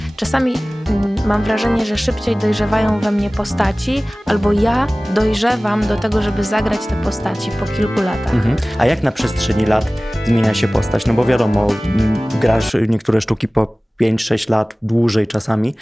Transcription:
0.09 ride
0.24 D#2 A4, hi-hat pedal
0.40 ride
0.55 D#3, snare, hi-hat pedal, ride
0.71 ride
0.86 A1 G3 A#3 C#4 F4 G4, kick, snare, hi-hat pedal
1.03 ride
1.17 G#1 G3 A#3 C4 D#4, kick, hi-hat pedal, ride
1.34 ride
1.48 C5, hi-hat pedal
1.64 G1, ride
1.79 snare, hi-hat pedal, ride
1.95 D#2, kick, ride
2.09 G#3 A#3 C4 D#4 G#4, kick, hi-hat pedal
2.26 G#2, ride
2.40 hi-hat pedal, ride
2.57 G1, ride
2.71 A#4, hi-hat pedal
2.88 G#2, ride
3.03 muted fretless electric bass stroke, snare, hi-hat pedal, ride
3.18 C2, snare, ride
3.32 G#4, kick, hi-hat pedal
3.50 F2 G3 A#3 C4 D4, ride
3.64 A#1, kick, hi-hat pedal, ride
3.81 ride
3.95 G#1, snare, hi-hat pedal
4.13 ride
4.26 F2 F3 G#3 D4 E4, snare, hi-hat pedal, ride
4.43 F3 G#3 D4 G4, kick, ride
4.56 G#1 F3 G#3 D4 G4, kick, hi-hat pedal
4.74 ride
4.88 D2, kick, hi-hat pedal, ride
5.05 snare, ride
5.19 A#1 D5, hi-hat pedal
5.36 F5, ride
5.50 A#2 G5, snare, hi-hat pedal, ride
5.67 G#5, ride
5.81 A#1 F3 G#3 D4 F4, snare, hi-hat pedal
5.98 floor tom
6.12 A1 G3 B3 C4 D4, kick, hi-hat pedal, ride, crash
6.28 ride
6.43 snare, hi-hat pedal
6.58 G1, ride
6.73 A3 D4 E4 A4, snare, hi-hat pedal, ride
6.89 E2, kick, ride
7.04 C3 G3 B3 E4, kick, snare, hi-hat pedal
7.20 A2, ride
7.35 B3 E4 G4 B4, hi-hat pedal, ride
7.51 G1, snare, ride
7.66 C4 G4 A4 C5, hi-hat pedal
7.82 A2, ride
7.97 muted fretless electric bass stroke, snare, hi-hat pedal, ride
8.13 C2, snare, ride
8.27 B3 E4 G4 B4, kick, snare, hi-hat pedal
8.42 C2 G3 B3 C4 D4, ride
8.58 D2, kick, hi-hat pedal, ride
8.62 A3 E4 F4 A4
8.73 ride
8.88 C2, snare, hi-hat pedal
9.04 muted fretless electric bass stroke, ride
9.19 A1 F3 A3 C4 E4 F4 A4 C5, snare, hi-hat pedal, ride
9.36 F3 A3 C4 E4, kick, ride
9.50 C2 F3 A3 C4 F4, kick, hi-hat pedal
9.66 ride
9.81 G1 D4, kick, hi-hat pedal, ride
9.85 A4 B4 D5
9.97 ride
10.12 G1 E4 A4 B4 E5, hi-hat pedal
10.29 ride
10.43 G2, snare, hi-hat pedal, ride
10.60 snare, ride
10.73 G1 F3 A3 B3 D4 E4 B4 D5, kick, hi-hat pedal
10.77 A4
10.91 ride
11.05 C2 G3 A3 C4 D4 E4 G4 A4 C5, kick, hi-hat pedal, ride
11.22 ride
11.38 snare, hi-hat pedal
11.53 A1, ride
11.67 D4 G4 A4 D5, muted fretless electric bass stroke, snare, hi-hat pedal, ride
11.84 G2, kick, ride
11.98 G3 A3 D4 E4, kick, snare, hi-hat pedal
12.15 C3, ride
12.30 E4 A4 C5 E5, hi-hat pedal, ride
12.46 A1, ride
12.60 F#4 F#5, hi-hat pedal

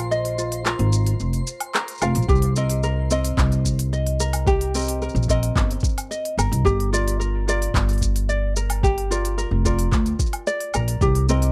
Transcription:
Already playing: A#1 F4 A#4 C5 D#5 F5 C6
0.11 D#5, shaker
0.25 open hi-hat
0.38 F4, shaker
0.52 open hi-hat, shaker
0.65 F4 A#4 F5, clap, shaker
0.79 G#1, open hi-hat
0.93 shaker
1.06 open hi-hat, shaker
1.20 F1, shaker
1.33 open hi-hat, shaker
1.47 shaker
1.60 open hi-hat, low woodblock
1.74 A#4, clap, shaker
1.88 open hi-hat, shaker
1.91 shaker
1.95 shaker
1.98 F4, low woodblock, shaker
2.02 F1 A#4 F5, shaker
2.15 A#1, open hi-hat, shaker
2.22 shaker
2.28 C2 G4, kick, shaker
2.35 shaker
2.42 open hi-hat
2.56 C4 A#4 D#5, shaker
2.70 open hi-hat, shaker
2.83 A#4, shaker
3.10 C4 A#4 D#5, shaker
3.25 open hi-hat, shaker
3.37 C2, kick, clap, shaker
3.52 open hi-hat, shaker
3.65 kick, shaker
3.79 open hi-hat, shaker
3.93 D#5, shaker
4.07 open hi-hat
4.20 A#4, shaker
4.33 open hi-hat, low woodblock, shaker
4.47 G4, kick, shaker
4.61 open hi-hat
4.75 C4 A#4 D#5, shaker
4.77 shaker
4.79 shaker
4.81 shaker
4.84 shaker
4.86 open hi-hat, shaker
4.89 shaker
5.02 A#4, shaker
5.09 shaker
5.15 A#1, shaker
5.23 shaker
5.28 C4 A#4 D#5, kick, shaker
5.43 open hi-hat, shaker
5.56 G1, kick, clap, shaker
5.71 open hi-hat, shaker
5.80 kick, shaker
5.84 shaker
5.98 open hi-hat, low woodblock, shaker
6.11 D#5, shaker
6.25 open hi-hat
6.37 G1 A#4, low woodblock, shaker
6.51 C2, open hi-hat, shaker
6.65 G1 G4, kick, shaker
6.80 open hi-hat
6.93 F4 A#4 D5, shaker
7.08 open hi-hat, shaker
7.20 A#4, shaker
7.48 F4 A#4 D5, shaker
7.62 open hi-hat, shaker
7.74 G1, kick, clap, shaker
7.89 open hi-hat, shaker
7.93 open hi-hat
7.98 kick, open hi-hat
8.02 shaker
8.16 open hi-hat, shaker
8.29 D5, shaker
8.56 A#4, shaker
8.70 open hi-hat, low woodblock, shaker
8.83 G4, kick, shaker
8.98 open hi-hat
9.11 F4 A#4 D5, shaker
9.25 open hi-hat, shaker
9.38 A#4, shaker
9.51 F1
9.65 F4 A#4 D5, kick, shaker
9.79 open hi-hat, shaker
9.92 D2, kick, clap, shaker
10.06 open hi-hat, shaker
10.19 kick, shaker
10.26 shaker
10.33 open hi-hat, low woodblock
10.47 D5, shaker
10.60 open hi-hat
10.74 A#1 A#4, low woodblock, shaker
10.88 open hi-hat, shaker
11.01 C2 G4, kick, shaker
11.15 open hi-hat
11.29 C4 A#4 D#5, shaker
11.42 open hi-hat, shaker

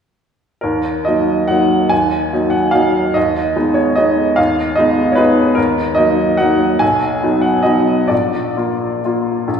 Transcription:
0.61 D#2 A#4
1.05 F#3 A#3 D#4 D#5
1.48 F#3 A#3 D#4 F#5
1.89 D#2 G#5
2.33 F#3 A#3 D#4
2.50 F#5
2.71 F#3 A#3 D#4 F5
3.14 D#2 D#5
3.56 G#3 B3 D#4
3.74 C#5
3.96 G#3 B3 D#4 D#5
4.36 D#2 F5
4.76 G#3 B3 D#4 D#5
5.12 B4 C#5
5.18 G#3 B3 D#4
5.55 D#2 A#4
5.95 F#3 A#3 D#4 D#5
6.37 F#3 A#3 D#4 F#5
6.79 B1 G#5
7.23 F#3 B3 D#4
7.41 F#5
7.63 F#3 B3 D#4 D#5
8.08 A#1 D5
8.57 A#3 F4
9.05 A#3 F4
9.48 A#1

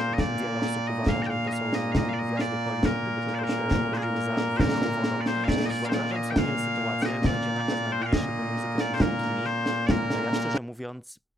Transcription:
Already playing: A#2 A#3 C5
0.13 D#5
0.18 D5, concert bass drum, snare
0.62 snare
0.87 D#5
1.06 F5, concert bass drum, snare
1.22 G5 A#5
1.30 F5
1.48 D#5
1.53 F5
1.73 D#5, snare
1.92 F5, concert bass drum, snare
1.97 D#5
2.09 F5
2.14 D5
2.19 D#5
2.37 D5 F5, snare
2.83 A#4, concert bass drum, snare
3.27 snare
3.34 D5
3.38 C5
3.44 A#4
3.49 snare
3.71 concert bass drum, snare
3.93 G#4 C5, snare
4.03 A#4
4.15 snare
4.37 snare
4.57 A#4 C5, concert bass drum, snare
4.82 snare
5.04 snare
5.21 D5
5.26 C5, snare
5.44 F5, concert bass drum, snare
5.48 D5
5.66 D#5
5.70 D5
5.85 C5 F5
5.92 D5, snare
6.12 F5
6.16 D#5
6.31 G5
6.36 F5, concert bass drum, snare
7.02 D#5 G5, snare
7.24 D5, concert bass drum, snare
7.68 snare
7.92 C5
8.02 F5 G5
8.13 D#5, concert bass drum, snare
8.57 snare
8.78 D5, snare
8.94 C5
9.00 A#4, concert bass drum, snare
9.22 snare
9.45 C5, snare
9.66 snare
9.86 A#4 D5, concert bass drum, snare
10.10 snare
10.33 snare
10.55 snare

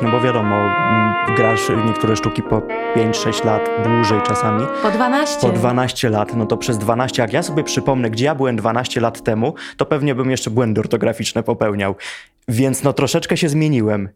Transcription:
0.06 D#4
0.28 F3 A#3 D#4 G#4 C5
0.43 F4
0.76 F3 A#3 D#4 G#4 D5
1.14 D3 G3 C4 F4 A#4
1.28 G4
1.61 D3 G3 C4 F4 C5
1.75 D#4
1.96 C3 F3 A#3 D#4 G4
2.45 C3 F3 A#3 D#4 A#4
2.69 A#3
2.93 C3 E3 G#3 A#3 D#4
3.16 G#3
3.30 C3 E3 G#3 A#3 D#4
3.38 A#3
3.77 C3 E3 G#3 A#3 E4
3.87 D#4
4.11 D#3 F3 G#3 B3 D#4
4.58 D#3 F3 G#3 B3 C#4
4.62 D#4
4.85 D4
4.98 B2 F3 G#3 A#3 D4
5.45 B2 F3 G#3 A#3 F4
6.04 A#2 D#3 G#3 C#4 F4
6.28 A#2 D#3 G#3 C#4 F4
6.65 A#2 D#3 G#3 C#4 F4
7.00 A#2 D#3 G#3 C#4 D#4
7.37 A#2 D#3 G#3 C#4 F4
7.48 A#2 D#3 G#3 C#4 F4
8.33 A#2 D#3 G#3 C#4 G#4
8.68 A#2 D#3 G#3 C#4 F4
8.93 A#2 D#3 G#3 C#4 F4
9.89 B2 E3 A3 D4 F#4
10.13 B2 E3 A3 D4 F#4
10.51 B2 E3 A3 D4 E4
10.84 B2 E3 A3 D4 F#4
11.21 B2 E3 A3 D4 A4
11.31 B2 E3 A3 D4 G#4
12.17 B2 E3 A3 D4 E4
12.52 B2 E3 A3 D4 F#4
12.75 B2 E3 A3 D4 F#4

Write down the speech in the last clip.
No bo wiadomo, grasz niektóre sztuki po 5-6 lat, dłużej czasami. Po 12. Po 12 lat, no to przez 12, jak ja sobie przypomnę, gdzie ja byłem 12 lat temu, to pewnie bym jeszcze błędy ortograficzne popełniał. Więc no troszeczkę się zmieniłem.